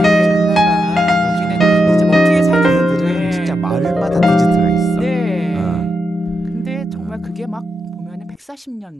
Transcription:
Already playing: tine electric piano F3 G#3 D#4 G4
0.04 grand piano D#5
0.56 grand piano G#5
0.97 grand piano F5
1.08 grand piano F5
1.60 tine electric piano F3 G#3 D#4 G4, grand piano D#5
1.86 tine electric piano F3 G#3 D#4 F4
2.12 tine electric piano F3 C#4 D#4 G4, grand piano D#5
2.53 grand piano A#4
2.65 grand piano C5
3.70 tine electric piano G4 C#5
3.85 tine electric piano C5 F5
3.97 tine electric piano A#4 D#5
4.11 tine electric piano G4 C#5
4.17 tine electric piano F3 G#3
4.23 tine electric piano D#4, grand piano F5
4.28 tine electric piano G4

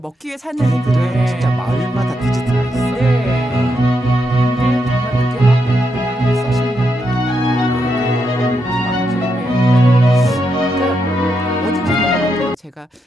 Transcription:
0.58 double bass section B1, cello section B2, viola section B3, violin section F#4 D#5
0.85 double bass section B1, cello section B2, viola section B3, violin section F#4 D#5
1.12 double bass section B1, cello section B2, viola section B3, violin section F#4 D#5
1.39 double bass section B1, cello section B2, viola section B3, violin section F#4 D#5
1.66 double bass section B1, cello section B2, viola section B3, violin section F#4 D#5
1.93 double bass section B1, cello section B2, viola section B3, violin section F#4 D#5
2.18 double bass section B1, cello section B2, viola section B3, violin section G#4 E5
2.46 double bass section B1, cello section B2, viola section B3, violin section G#4 E5
2.73 double bass section B1, cello section B2, viola section B3, violin section G#4 E5
2.99 double bass section B1, cello section B2, viola section B3, violin section G#4 E5
3.25 double bass section B1, cello section B2, viola section B3, violin section G#4 E5
3.50 double bass section B1, cello section B2, viola section B3, violin section G#4 E5
3.76 double bass section B1, cello section B2, viola section B3, violin section F#4 D#5
4.03 double bass section B1, cello section B2, viola section B3, violin section F#4 D#5
4.28 double bass section B1, cello section B2, viola section B3, violin section F#4 D#5
4.55 double bass section B1, cello section B2, viola section B3, violin section F#4 D#5
4.83 double bass section B1, cello section B2, viola section B3, violin section F#4 D#5
5.11 double bass section B1, cello section B2, viola section B3, violin section F#4 D#5
5.38 double bass section B1, cello section B2, viola section B3, violin section G#4 E5
5.65 double bass section B1, cello section B2, viola section B3, violin section G#4 E5
5.92 double bass section B1, cello section B2, viola section B3, violin section G#4 E5
6.20 double bass section B1, cello section B2, viola section B3, violin section G#4 E5
6.47 double bass section B1, cello section B2, viola section B3, violin section G#4 E5
6.75 double bass section B1, cello section B2, viola section B3, violin section G#4 E5
7.02 double bass section B1, cello section B2, viola section D#3 D#4, violin section F#4 F#5
7.29 violin section G#5
7.58 violin section F#5
7.84 viola section B3, violin section G#4 E5
8.27 violin section D#5
8.40 violin section D#5
8.65 double bass section A#1, cello section A#2, viola section F#3 C#4, violin section F#4 A#5
8.93 violin section F#5
9.21 violin section E5
9.46 double bass section B1, cello section B2, viola section F#3 B3, violin section F#4 B4 D#5
9.74 violin section C#5
10.02 violin section D#5
10.26 double bass section F#1, cello section F#2, viola section A#3 C#4, violin section F#4 A#4 C#5
10.53 violin section D#5
10.81 violin section C#5
11.06 viola section D#4, violin section D#4 F#4 B4
11.49 violin section A#4
11.62 violin section A#4
11.86 double bass section F1, cello section F2, viola section G#3, violin section C#4 G#4 F5
12.13 violin section D#5
12.40 violin section C#5

